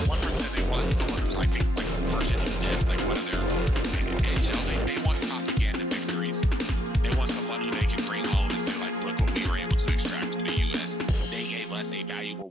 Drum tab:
CC |x---------------|----------------|----------------|----------------|
RD |x-x-x-xxxxxxxxxx|x-x-x-x-x-x-x-xx|x-x-x-xxxxxxxxxx|x-x-x-x-x-x-x-x-|
HH |x-x-x-o-xxxxx-ox|x-x-x-o-xxxxx-ox|x-x-x-o-xxxxx-ox|x-x-x-o-xxxxx-ox|
SD |-oo-o-o----ooo--|-oo-oo---o-oo-oo|-oo-o-o----ooo--|-oo-oo---o-oo--o|
BD |o---------o--o--|o-o-------o-----|o---------o--o--|o-o-------o-----|

CC |----------------|----------------|----------------|----------------|
RD |----------------|----------------|----------------|----------------|
HH |x-x-x-o-xxxxx-ox|x-x-x-o-xxxxx-ox|x-x-x-o-xxxxx-ox|x-xxx-o-xxxxx-ox|
SD |--o-o-o----ooo--|--o-o----o--o--o|--o-o------ooo--|--o-o-o--o--o--o|
BD |o---------o--o--|o-o-------o-----|o---------o--o--|o-o-------o-----|

CC |x---------------|
RD |----------------|
HH |----------------|
SD |----------------|
BD |o---------------|